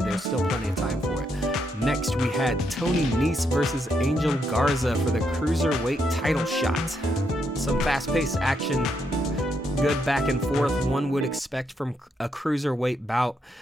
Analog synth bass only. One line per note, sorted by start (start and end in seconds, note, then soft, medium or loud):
0.00 0.18 F#3 loud
0.38 0.48 F#2 medium
0.64 0.74 F#2 loud
0.77 0.87 A1 loud
0.90 1.00 G#1 loud
1.03 1.22 G1 loud
1.29 1.49 G1 medium
1.82 2.01 G1 loud
2.08 2.27 G2 loud
2.47 2.56 G1 medium
2.60 2.69 G2 loud
2.86 2.96 G1 medium
2.99 3.09 F1 medium
3.12 3.31 E2 loud
3.38 3.57 E2 loud
3.90 4.09 E2 medium
4.16 4.36 E3 loud
4.55 4.65 E2 medium
4.82 4.91 E2 medium
4.95 5.04 F#2 medium
5.08 5.17 F2 loud
5.21 5.40 E2 loud
5.47 5.66 E2 loud
5.99 6.18 E2 loud
6.25 6.44 E3 loud
6.64 6.74 E2 medium
6.77 6.87 E3 loud
7.03 7.13 E2 medium
7.16 7.26 G2 medium
7.29 7.49 F#1 loud
7.56 7.75 F#1 loud
8.08 8.27 F#1 medium
8.34 8.53 F#2 loud
8.73 8.83 F#1 medium
8.99 9.09 F#1 medium
9.12 9.22 A1 loud
9.25 9.35 G#1 medium
9.38 9.57 G1 loud
9.64 9.83 G1 loud
10.16 10.36 G1 loud
10.43 10.52 B1 loud
10.56 10.65 B2 loud
10.69 10.78 B1 medium
10.82 10.91 B1 medium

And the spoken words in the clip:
There's still plenty of time for it. Next, we had Tony Nese versus Angel Garza for the cruiserweight title shot. Some fast paced action good back and forth one would expect from a cruiserweight bout.